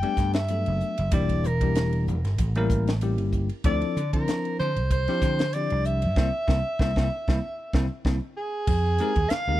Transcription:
0.00 0.36 G3 medium
0.00 0.36 A3 medium
0.00 0.37 B3 medium
0.00 0.37 D4 medium
0.00 0.37 G4 medium
0.00 0.33 G5 medium
0.00 ride medium
0.17 0.64 G2 medium
0.17 kick medium
0.17 snare soft
0.17 hi-hat pedal medium
0.33 1.15 E5 medium
0.33 snare loud
0.33 ride medium
0.48 0.95 F#3 medium
0.48 0.96 A3 medium
0.48 0.96 B3 soft
0.48 0.96 D4 medium
0.48 0.96 A4 medium
0.48 hi-hat pedal medium
0.48 ride medium
0.66 0.81 F#1 medium
0.66 ride medium
0.80 hi-hat pedal medium
0.97 1.11 F#1 medium
0.97 ride medium
1.11 1.42 E1 medium
1.11 1.46 G3 medium
1.11 1.46 A#3 medium
1.11 1.46 D4 medium
1.11 1.46 E4 medium
1.11 1.46 G4 medium
1.11 1.48 D5 medium
1.11 kick loud
1.11 hi-hat pedal medium
1.11 ride medium
1.29 kick medium
1.29 ride medium
1.43 2.03 E1 medium
1.43 2.08 A#4 medium
1.43 hi-hat pedal medium
1.61 2.16 G3 medium
1.61 2.17 A#3 medium
1.61 2.17 D4 medium
1.61 2.17 E4 medium
1.61 2.17 G4 medium
1.61 kick medium
1.61 ride medium
1.75 snare medium
1.75 hi-hat pedal medium
1.75 ride medium
1.93 ride medium
2.07 2.24 E1 medium
2.07 hi-hat pedal medium
2.24 2.38 G1 medium
2.24 snare soft
2.24 ride medium
2.38 3.19 A1 medium
2.38 2.47 E4 soft
2.38 2.48 A4 soft
2.38 kick medium
2.38 hi-hat pedal medium
2.38 ride medium
2.55 2.89 G3 loud
2.55 2.89 A#3 medium
2.55 2.89 C#4 medium
2.55 2.90 E4 medium
2.55 2.90 A#4 loud
2.55 ride medium
2.70 kick medium
2.70 hi-hat pedal medium
2.87 snare loud
2.87 ride medium
3.01 3.48 G3 medium
3.01 3.48 A#3 medium
3.01 3.48 C#4 medium
3.01 3.48 E4 medium
3.01 3.48 G4 medium
3.01 hi-hat pedal medium
3.01 ride medium
3.18 3.49 G1 medium
3.18 ride medium
3.32 kick medium
3.32 hi-hat pedal medium
3.49 ride medium
3.64 3.81 D2 medium
3.64 3.98 F3 medium
3.64 3.98 C4 medium
3.64 3.99 D4 medium
3.64 3.99 E4 medium
3.64 3.99 A4 medium
3.64 4.10 D5 medium
3.64 kick loud
3.64 hi-hat pedal medium
3.64 ride medium
3.82 ride medium
3.97 4.26 D3 medium
3.97 hi-hat pedal medium
4.13 4.68 F3 medium
4.13 4.68 C4 medium
4.13 4.68 D4 medium
4.13 4.68 E4 medium
4.13 4.56 A#4 medium
4.13 4.69 C5 medium
4.13 kick medium
4.13 ride medium
4.28 snare medium
4.28 hi-hat pedal medium
4.28 ride medium
4.45 ride medium
4.59 4.78 D3 medium
4.59 4.89 C5 medium
4.59 hi-hat pedal medium
4.76 5.06 C2 medium
4.76 ride medium
4.91 4.99 E4 soft
4.91 5.00 G4 soft
4.91 5.55 C5 medium
4.91 kick medium
4.91 hi-hat pedal medium
4.91 ride medium
5.08 5.41 F3 medium
5.08 5.41 C4 medium
5.08 5.41 D4 medium
5.08 5.42 E4 medium
5.08 5.42 G4 medium
5.08 snare soft
5.08 ride medium
5.22 5.68 D3 medium
5.22 kick medium
5.22 snare soft
5.22 hi-hat pedal medium
5.39 snare loud
5.39 ride medium
5.53 6.00 F3 medium
5.53 6.00 C4 medium
5.53 6.00 D4 medium
5.53 6.00 E4 medium
5.53 6.00 G4 medium
5.53 5.87 D5 medium
5.53 hi-hat pedal medium
5.53 ride medium
5.70 6.06 C2 medium
5.70 ride medium
5.85 8.06 E5 medium
5.85 hi-hat pedal medium
6.02 6.16 G2 medium
6.02 ride medium
6.16 6.29 C2 medium
6.16 6.28 A#3 medium
6.16 6.28 C4 medium
6.16 6.28 E4 medium
6.16 kick medium
6.16 snare medium
6.48 6.61 C2 medium
6.48 6.59 A#3 medium
6.48 6.59 C4 medium
6.48 6.59 E4 medium
6.48 kick medium
6.48 snare medium
6.79 6.92 C2 medium
6.79 6.91 A#3 medium
6.79 6.91 C4 medium
6.79 6.91 E4 medium
6.79 kick medium
6.79 snare medium
6.96 7.07 C2 medium
6.96 7.06 A#3 medium
6.96 7.06 C4 medium
6.96 7.07 E4 medium
6.96 kick medium
6.96 snare medium
7.28 7.39 C2 medium
7.28 7.38 A#3 medium
7.28 7.38 C4 medium
7.28 7.38 E4 medium
7.28 kick medium
7.28 snare medium
7.73 7.86 C2 medium
7.73 7.85 A#3 medium
7.73 7.85 C4 medium
7.73 7.85 E4 medium
7.73 kick medium
7.73 snare medium
8.05 8.18 C2 medium
8.05 8.17 A#3 medium
8.05 8.17 C4 medium
8.05 8.17 E4 medium
8.05 kick medium
8.05 snare medium
8.37 9.31 G#4 medium
8.67 8.98 F2 medium
8.67 kick loud
8.67 crash loud
8.98 9.12 G#3 medium
8.98 9.12 C4 medium
8.98 9.12 D#4 medium
8.98 9.12 G4 medium
8.98 9.13 A#4 medium
8.98 hi-hat pedal medium
8.98 ride medium
9.16 9.30 D#2 medium
9.16 kick medium
9.16 ride soft
9.30 9.59 F5 loud
9.30 muted slap bass stroke soft
9.30 snare loud
9.30 hi-hat pedal medium
9.30 ride medium
9.47 9.59 D#2 medium
9.47 9.59 G#3 medium
9.47 9.59 C4 medium
9.47 9.59 D#4 medium
9.47 9.59 G4 medium
9.47 9.59 A#4 medium

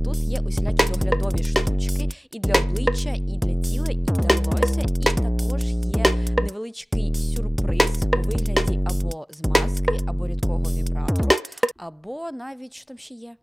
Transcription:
0.00 0.55 D#1 loud
0.14 open hi-hat medium
0.36 closed hi-hat medium
0.57 0.68 D#1 loud
0.57 closed hi-hat medium
0.68 1.00 D#1 loud
0.79 snare loud
0.79 closed hi-hat soft
0.87 closed hi-hat medium
0.94 closed hi-hat medium
1.01 1.33 F#1 loud
1.01 closed hi-hat medium
1.12 cross-stick medium
1.23 closed hi-hat soft
1.30 1.66 D#1 loud
1.30 closed hi-hat medium
1.38 closed hi-hat medium
1.45 closed hi-hat medium
1.56 snare medium
1.67 2.09 F#1 loud
1.67 closed hi-hat medium
1.89 closed hi-hat medium
1.89 open hi-hat medium
2.00 closed hi-hat soft
2.11 closed hi-hat medium
2.33 closed hi-hat soft
2.44 3.38 F#1 loud
2.44 closed hi-hat medium
2.54 snare loud
2.54 closed hi-hat medium
2.76 closed hi-hat medium
2.87 cross-stick loud
2.98 closed hi-hat medium
3.42 4.05 F1 loud
3.42 closed hi-hat medium
3.64 open hi-hat medium
3.86 closed hi-hat medium
4.08 4.18 F2 loud
4.08 closed hi-hat medium
4.15 4.50 C2 loud
4.15 closed hi-hat medium
4.22 closed hi-hat soft
4.30 snare loud
4.30 closed hi-hat soft
4.37 closed hi-hat medium
4.44 closed hi-hat medium
4.51 4.83 C2 loud
4.51 closed hi-hat soft
4.57 closed hi-hat medium
4.63 cross-stick medium
4.63 closed hi-hat medium
4.68 closed hi-hat medium
4.73 closed hi-hat medium
4.81 5.16 F1 loud
4.81 closed hi-hat medium
4.88 closed hi-hat medium
4.95 closed hi-hat medium
5.03 snare loud
5.03 closed hi-hat medium
5.10 closed hi-hat medium
5.17 5.91 A#1 loud
5.17 closed hi-hat medium
5.39 closed hi-hat medium
5.39 open hi-hat medium
5.50 closed hi-hat soft
5.61 closed hi-hat medium
5.83 closed hi-hat soft
5.94 6.46 A#1 loud
5.94 closed hi-hat medium
6.05 snare loud
6.05 closed hi-hat medium
6.27 closed hi-hat medium
6.38 cross-stick medium
6.49 closed hi-hat medium
6.92 7.56 D#1 loud
6.92 closed hi-hat medium
7.14 open hi-hat medium
7.36 closed hi-hat medium
7.58 7.69 D#1 loud
7.58 closed hi-hat medium
7.69 8.01 D#1 loud
7.80 snare loud
7.80 closed hi-hat soft
7.87 closed hi-hat medium
7.95 closed hi-hat medium
8.02 8.33 F#1 loud
8.02 closed hi-hat medium
8.13 cross-stick loud
8.24 closed hi-hat soft
8.31 8.66 D#1 loud
8.31 closed hi-hat medium
8.38 closed hi-hat medium
8.46 closed hi-hat medium
8.57 snare medium
8.68 9.10 F#1 loud
8.68 closed hi-hat medium
8.89 closed hi-hat medium
8.89 open hi-hat medium
9.00 closed hi-hat soft
9.11 closed hi-hat medium
9.33 closed hi-hat soft
9.44 10.39 F#1 loud
9.44 closed hi-hat medium
9.55 snare loud
9.55 closed hi-hat medium
9.77 closed hi-hat medium
9.88 cross-stick medium
9.99 closed hi-hat medium
10.43 11.06 F1 loud
10.43 closed hi-hat medium
10.65 open hi-hat medium
10.87 closed hi-hat medium
11.08 11.19 F2 loud
11.08 closed hi-hat medium
11.16 11.30 C2 loud
11.16 closed hi-hat medium
11.23 closed hi-hat soft
11.30 snare loud
11.30 closed hi-hat soft
11.38 closed hi-hat medium
11.45 closed hi-hat medium
11.52 closed hi-hat soft
11.58 closed hi-hat medium
11.63 cross-stick loud
11.63 closed hi-hat medium

